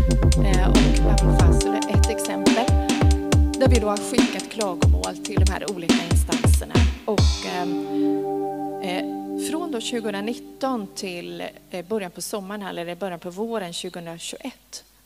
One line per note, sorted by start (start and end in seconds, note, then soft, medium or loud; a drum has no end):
0.00 0.74 G1 medium
0.00 5.00 D4 medium
0.00 5.00 G4 medium
0.00 5.00 G5 medium
0.11 closed hi-hat medium
0.23 kick medium
0.32 closed hi-hat medium
0.54 closed hi-hat medium
0.75 1.59 G1 loud
0.75 snare loud
0.75 closed hi-hat medium
0.97 closed hi-hat medium
1.18 closed hi-hat medium
1.39 kick loud
1.39 closed hi-hat medium
1.61 closed hi-hat medium
1.82 closed hi-hat medium
1.94 kick medium
2.04 closed hi-hat medium
2.25 closed hi-hat medium
2.46 snare loud
2.46 closed hi-hat medium
2.68 kick medium
2.68 closed hi-hat medium
2.89 snare medium
2.89 closed hi-hat medium
3.01 kick loud
3.11 closed hi-hat medium
3.32 kick loud
3.32 closed hi-hat medium
3.54 closed hi-hat medium
3.66 kick medium
3.75 closed hi-hat medium
3.97 closed hi-hat medium
4.18 snare loud
4.18 closed hi-hat medium
4.40 closed hi-hat medium
4.61 closed hi-hat medium
4.82 kick loud
4.82 closed hi-hat medium
5.04 closed hi-hat medium
5.25 closed hi-hat medium
5.37 kick medium
5.47 closed hi-hat medium
5.68 closed hi-hat soft
5.89 snare loud
5.89 closed hi-hat medium
6.11 kick medium
6.11 closed hi-hat soft
6.32 snare medium
6.32 closed hi-hat medium
6.44 kick loud
6.54 closed hi-hat medium
6.75 10.73 D4 medium
6.75 10.73 G4 medium
6.75 10.73 G5 medium
6.75 kick loud
6.75 snare medium
7.18 kick loud
7.18 crash medium